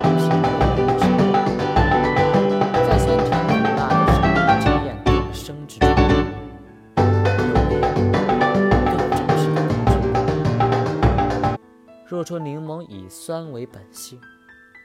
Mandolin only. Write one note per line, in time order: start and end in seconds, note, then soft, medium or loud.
0.00 0.57 E5 medium
1.77 2.04 A5 loud
2.05 2.88 B5 medium
3.50 3.91 G5 medium
3.91 4.06 D5 medium
4.08 4.22 C#5 medium
4.24 4.37 E5 loud
4.36 4.50 F5 loud
4.49 4.64 G5 loud
4.66 4.75 D5 loud
4.66 4.75 F#5 loud
4.66 4.75 A5 medium
5.06 5.17 D5 medium
5.06 5.17 F#5 medium
5.06 5.17 A5 medium
5.81 5.90 D5 medium
5.81 5.90 F#5 medium
5.81 5.91 A5 medium
5.97 6.06 D5 medium
5.97 6.06 F#5 loud
5.97 6.06 A5 loud
6.09 6.19 D5 medium
6.09 6.19 F#5 medium
6.09 6.19 A5 loud
6.97 7.27 A4 medium
7.25 8.12 B4 medium
8.14 8.40 B4 medium
8.41 9.53 D5 loud